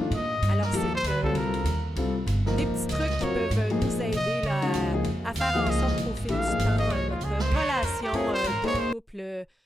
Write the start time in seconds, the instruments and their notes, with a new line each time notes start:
0.00 grand piano D#3 A3 D4 F4
0.11 upright bass A#2, ride
0.15 trumpet D#5
0.42 upright bass G2, hi-hat pedal, ride
0.62 trumpet A#4, snare
0.72 upright bass D#2, grand piano F3 A#3 D#4 G4, ride
0.76 trumpet A4
0.95 trumpet C5
1.03 upright bass D2, hi-hat pedal, ride
1.07 trumpet B4
1.23 grand piano G3 C4 F4 A4, trumpet A4, kick
1.34 upright bass C2, trumpet A#4, ride
1.54 ride
1.64 upright bass D#2, hi-hat pedal, ride
1.96 upright bass C2, grand piano G3 C4 F4 A4, ride
2.26 upright bass G1, hi-hat pedal, ride
2.46 grand piano F3 A#3 D#4 A#4, snare
2.57 upright bass A#1, ride
2.76 muted upright bass stroke
2.88 upright bass C#2, trumpet D#5, hi-hat pedal, ride
2.99 snare
3.08 snare, ride
3.19 upright bass F2, grand piano F#3 C4 F4 A#4, ride
3.23 trumpet C#5
3.50 upright bass G#2, hi-hat pedal, ride
3.70 grand piano F3 A#3 D#4 G#4, ride
3.81 upright bass A#2, ride
4.12 upright bass C3, trumpet D#5, hi-hat pedal, ride
4.43 upright bass C#3, trumpet C#5, ride
4.62 grand piano D#3 G#3 C#4 F#4, ride
4.74 upright bass C#2, hi-hat pedal, ride
4.93 grand piano F3 A#3 D#4 G#4
5.04 upright bass F2, ride
5.35 upright bass D#2, hi-hat pedal, ride
5.39 trumpet F5
5.55 grand piano F3 A#3 D#4 G#4
5.66 upright bass C#2, trumpet D#5, ride
5.77 snare
5.87 snare
5.97 upright bass C2, hi-hat pedal, ride
6.07 upright bass A#1
6.17 upright bass G#1, ride
6.28 upright bass A#1, grand piano E3 A3 D4 G4, trumpet F5, ride
6.47 grand piano F3 A#3 D#4 G#4
6.58 upright bass G#1, hi-hat pedal, ride
6.78 trumpet D#5, ride
6.89 upright bass C2, trumpet C#5, ride
7.10 trumpet F4
7.20 upright bass C#2, hi-hat pedal
7.24 trumpet G#4
7.39 trumpet C5, snare
7.51 upright bass D#2, kick, crash
7.55 trumpet C#5
7.73 trumpet C5
7.82 upright bass F2, trumpet A#4, hi-hat pedal, ride
8.00 trumpet G4, muted upright bass stroke
8.12 upright bass F#2, grand piano C4 F4 A#4 C#5, trumpet G#4, ride
8.32 trumpet C5, muted upright bass stroke
8.43 upright bass G#2, trumpet A#4, hi-hat pedal, ride
8.62 grand piano A#3 D#4 G#4 C5, trumpet C#5, muted upright bass stroke, ride
8.74 upright bass A#2, ride
8.79 trumpet C5
8.84 upright bass F#2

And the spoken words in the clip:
Alors, c'est euh, des petits trucs qui peuvent nous aider à, faire en sorte qu'au fil du temps, notre relation euh, de couple